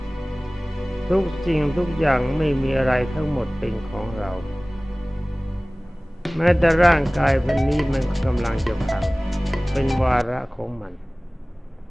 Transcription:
0.00 5.60 G1 medium
0.00 5.56 G3 medium
0.00 5.61 G3 medium
0.00 5.56 B3 medium
0.00 5.56 D4 medium
0.00 5.56 F#4 medium
0.00 5.56 B4 medium
6.25 snare medium
6.47 10.22 G1 medium
6.47 10.22 F#3 medium
6.47 10.22 G3 medium
6.47 10.22 B3 medium
6.47 10.22 D4 medium
6.47 10.22 B4 medium
6.47 kick loud
6.62 low bongo soft
6.70 cabasa medium
6.83 kick medium
6.83 shaker medium
6.92 cross-stick loud
7.06 low bongo medium
7.06 shaker soft
7.13 cabasa medium
7.27 kick loud
7.27 shaker medium
7.49 7.56 E5 medium
7.57 8.20 G5 medium
7.57 kick loud
7.57 cabasa medium
7.71 shaker medium
7.79 cross-stick loud
7.93 shaker soft
8.01 cabasa medium
8.15 shaker medium
8.23 kick loud
8.37 low bongo soft
8.37 shaker soft
8.45 cabasa medium
8.58 kick medium
8.58 shaker medium
8.66 cross-stick loud
8.80 low bongo medium
8.80 shaker soft
8.89 8.97 E5 medium
8.89 cabasa medium
9.02 9.08 E5 medium
9.02 kick loud
9.02 shaker medium
9.32 cabasa medium
9.46 shaker medium
9.53 cross-stick loud
9.67 9.87 G5 medium
9.67 shaker soft
9.75 cabasa medium
9.88 10.20 G5 medium
9.88 shaker medium
9.97 kick loud
10.11 low bongo soft

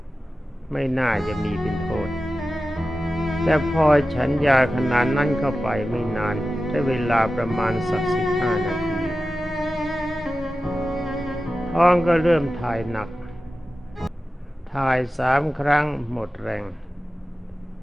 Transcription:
1.12 2.75 E2 soft
1.12 2.77 G#3 soft
1.12 2.77 B3 soft
1.12 1.53 G#4 soft
1.16 2.77 E4 soft
1.55 1.97 F#4 soft
1.96 2.40 E4 soft
2.39 2.78 D#4 soft
2.75 4.43 E2 soft
2.75 4.37 G#3 soft
2.75 4.37 B3 soft
2.75 4.02 E4 soft
2.81 4.38 E4 soft
4.01 4.41 C#4 soft
4.37 5.91 G#1 soft
4.37 5.90 G#3 soft
4.37 5.91 B3 soft
4.37 4.79 B3 soft
4.41 5.90 E4 soft
4.78 5.17 E4 medium
5.17 5.56 C#4 medium
5.54 5.93 B3 soft
5.91 7.55 G#1 soft
5.91 7.54 G#3 soft
5.91 7.55 B3 soft
5.91 7.54 E4 soft
5.95 7.50 B3 medium
7.49 10.65 A1 soft
7.49 10.62 F#3 soft
7.49 10.65 C#4 soft
7.54 8.70 F#4 medium
8.68 9.07 E4 medium
9.05 10.27 D#4 medium
10.26 10.62 C#4 medium
10.63 11.44 B1 soft
10.63 11.45 F#3 soft
10.63 11.44 B3 soft
10.63 11.50 C#4 medium
10.63 11.45 D#4 soft
11.45 14.02 B1 soft
11.45 14.03 F#3 soft
11.45 13.99 B3 soft
11.45 13.16 B3 soft
11.45 14.03 D#4 soft
13.98 14.07 E2 soft
13.98 14.07 G#3 soft
13.98 14.07 B3 soft
13.98 14.07 E4 soft
13.98 14.07 G#4 medium

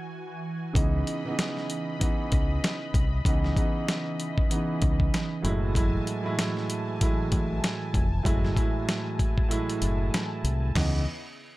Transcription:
0.00 0.72 E3 medium
0.00 0.71 F#4 medium
0.00 0.71 G#5 medium
0.73 1.01 C#2 loud
0.73 1.19 C#3 loud
0.73 1.20 E3 medium
0.73 1.20 B3 medium
0.73 1.21 D#4 loud
0.73 kick loud
0.73 closed hi-hat loud
0.77 10.72 E3 medium
0.77 5.41 D#5 medium
0.77 5.41 B5 medium
1.07 closed hi-hat medium
1.25 1.95 C#3 loud
1.25 1.96 E3 medium
1.25 1.96 B3 medium
1.25 1.96 D#4 loud
1.39 snare loud
1.39 closed hi-hat medium
1.57 snare soft
1.70 closed hi-hat medium
1.99 3.01 C#3 medium
1.99 3.02 E3 medium
1.99 3.02 B3 medium
1.99 3.03 D#4 loud
1.99 kick loud
1.99 closed hi-hat medium
2.32 2.58 C#2 loud
2.32 kick loud
2.32 closed hi-hat medium
2.64 snare loud
2.64 closed hi-hat medium
2.94 3.20 C2 medium
2.94 kick loud
2.94 closed hi-hat medium
3.25 3.52 C#2 loud
3.25 3.54 C#3 medium
3.25 3.55 E3 medium
3.25 3.55 B3 medium
3.25 3.56 D#4 loud
3.25 kick loud
3.25 closed hi-hat loud
3.44 snare soft
3.55 4.44 C#3 medium
3.55 4.44 E3 medium
3.55 4.44 B3 medium
3.55 4.45 D#4 loud
3.55 kick loud
3.55 closed hi-hat medium
3.88 snare loud
3.88 closed hi-hat loud
4.20 closed hi-hat medium
4.38 kick loud
4.49 5.44 C#3 medium
4.49 5.44 E3 medium
4.49 5.44 B3 medium
4.49 5.45 D#4 loud
4.49 closed hi-hat medium
4.82 5.08 C#2 loud
4.82 kick loud
4.82 closed hi-hat medium
5.00 kick medium
5.14 snare loud
5.14 closed hi-hat medium
5.42 5.97 F#1 loud
5.42 5.72 A2 medium
5.42 5.73 F#3 medium
5.42 5.73 G#3 medium
5.42 5.74 E4 loud
5.42 10.71 G#5 medium
5.42 10.71 A5 medium
5.42 closed hi-hat medium
5.74 6.20 A2 medium
5.74 6.20 F#3 medium
5.74 6.21 G#3 medium
5.74 6.21 E4 loud
5.74 kick loud
5.74 closed hi-hat loud
6.07 closed hi-hat medium
6.23 6.94 A2 medium
6.23 6.95 F#3 medium
6.23 6.95 G#3 medium
6.23 6.96 E4 loud
6.39 snare loud
6.39 closed hi-hat loud
6.57 snare soft
6.70 closed hi-hat medium
7.00 8.02 A2 medium
7.00 8.02 F#3 medium
7.00 8.03 G#3 medium
7.00 8.03 E4 loud
7.00 kick medium
7.00 closed hi-hat medium
7.32 7.58 A1 loud
7.32 kick loud
7.32 closed hi-hat medium
7.64 snare loud
7.64 closed hi-hat medium
7.94 8.20 F1 medium
7.94 kick loud
7.94 closed hi-hat medium
8.23 8.51 F#1 loud
8.23 8.53 A2 medium
8.23 8.53 F#3 medium
8.23 8.54 G#3 medium
8.23 8.55 E4 loud
8.23 kick loud
8.23 closed hi-hat loud
8.45 snare soft
8.54 9.43 A2 medium
8.54 9.43 F#3 medium
8.54 9.44 G#3 medium
8.54 9.44 E4 loud
8.54 kick medium
8.54 closed hi-hat medium
8.89 snare loud
8.89 closed hi-hat medium
9.19 kick loud
9.19 closed hi-hat medium
9.38 kick loud
9.48 10.66 A2 medium
9.48 10.67 F#3 medium
9.48 10.67 G#3 medium
9.48 10.67 E4 loud
9.48 closed hi-hat medium
9.70 closed hi-hat medium
9.82 10.08 F#1 medium
9.82 closed hi-hat medium
10.14 snare loud
10.14 closed hi-hat medium
10.44 10.70 C2 medium
10.44 closed hi-hat medium
10.75 11.04 C#2 loud
10.75 10.99 C#3 medium
10.75 11.04 C#3 medium
10.75 11.00 E3 medium
10.75 11.04 B3 medium
10.75 11.00 B3 medium
10.75 11.00 D#4 medium
10.75 11.04 E4 medium
10.75 11.04 D#5 medium
10.75 snare loud
10.75 floor tom loud
10.75 crash medium

